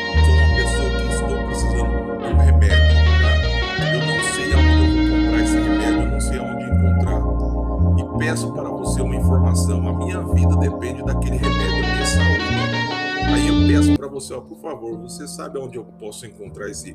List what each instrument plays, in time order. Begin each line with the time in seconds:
Already playing: tonewheel organ G3 A#3 C#4 F4, lead electric guitar A#4
0.14 fingered electric bass D#2, lead electric guitar A#4
0.51 fingered electric bass A#1
1.60 fingered electric bass A#1
2.32 fingered electric bass D#2
2.69 fingered electric bass D#2, tonewheel organ G3 A#3 C#4 F5, lead electric guitar D#5
2.90 lead electric guitar A#4
3.06 lead electric guitar F#4
3.23 lead electric guitar D#5
3.42 fingered electric bass A#1, lead electric guitar A#4
3.62 lead electric guitar F#4
3.78 fingered electric bass D#3, lead electric guitar D#5
4.01 lead electric guitar A#4
4.19 lead electric guitar F#4
4.51 fingered electric bass D#2
4.56 lead electric guitar D#4
4.88 fingered electric bass A#1
5.98 fingered electric bass A#1
6.71 fingered electric bass F2
7.05 fingered electric bass A#1, tonewheel organ G#3 C4 D4 F4
7.79 fingered electric bass F2
8.15 fingered electric bass A#2
8.86 fingered electric bass A#1
9.22 fingered electric bass F2
10.32 fingered electric bass F2
11.05 fingered electric bass A#1
11.40 fingered electric bass A#1, tonewheel organ D3 G#3 C4 D4, lead electric guitar C#5
11.63 lead electric guitar A#4
11.83 lead electric guitar F#4
12.01 lead electric guitar C#5
12.13 fingered electric bass F2
12.20 lead electric guitar A#4
12.39 lead electric guitar F#4
12.50 fingered electric bass A#2
12.57 lead electric guitar C#5
12.74 lead electric guitar A#4
12.91 lead electric guitar F#4
13.22 fingered electric bass A#1
13.28 lead electric guitar D4
13.57 fingered electric bass F2